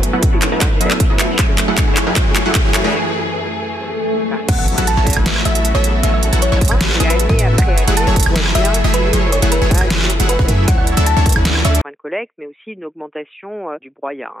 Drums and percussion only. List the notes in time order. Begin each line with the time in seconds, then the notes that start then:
0.03 closed hi-hat
0.23 kick, closed hi-hat
0.42 clap, closed hi-hat
0.61 kick, clap, closed hi-hat
0.81 closed hi-hat
0.91 clap
1.00 kick, closed hi-hat
1.19 clap, closed hi-hat
1.39 kick, clap, closed hi-hat
1.58 clap, closed hi-hat
1.77 kick, clap, closed hi-hat
1.97 clap, closed hi-hat
2.16 kick, clap, closed hi-hat
2.36 clap, closed hi-hat
2.55 kick, clap, closed hi-hat
2.74 clap, closed hi-hat
4.49 kick, closed hi-hat, crash
4.68 closed hi-hat
4.78 closed hi-hat
4.87 closed hi-hat
5.07 kick, closed hi-hat
5.10 closed hi-hat
5.13 closed hi-hat, high woodblock
5.26 snare, closed hi-hat
5.36 high woodblock
5.45 closed hi-hat
5.55 closed hi-hat
5.65 closed hi-hat
5.84 closed hi-hat
6.03 closed hi-hat
6.23 closed hi-hat
6.33 closed hi-hat
6.42 closed hi-hat
6.61 kick, closed hi-hat
6.65 closed hi-hat
6.68 closed hi-hat, high woodblock
6.81 snare, closed hi-hat
7.00 closed hi-hat
7.10 closed hi-hat
7.20 closed hi-hat
7.29 kick
7.39 closed hi-hat
7.58 kick, closed hi-hat
7.78 closed hi-hat
7.88 closed hi-hat
7.97 closed hi-hat
8.16 kick, closed hi-hat
8.20 closed hi-hat
8.23 closed hi-hat, high woodblock
8.36 snare, closed hi-hat
8.46 high woodblock
8.55 closed hi-hat
8.65 closed hi-hat
8.74 closed hi-hat
8.94 closed hi-hat
9.13 closed hi-hat
9.32 closed hi-hat
9.42 closed hi-hat
9.52 closed hi-hat
9.71 kick, closed hi-hat
9.74 closed hi-hat
9.78 closed hi-hat, high woodblock
9.90 snare, closed hi-hat
10.10 closed hi-hat
10.20 closed hi-hat
10.29 closed hi-hat
10.39 kick
10.48 closed hi-hat
10.68 kick, closed hi-hat
10.87 closed hi-hat
10.97 closed hi-hat
11.06 closed hi-hat
11.26 kick, closed hi-hat
11.29 closed hi-hat
11.32 closed hi-hat, high woodblock
11.45 snare, closed hi-hat
11.55 high woodblock
11.65 closed hi-hat
11.75 closed hi-hat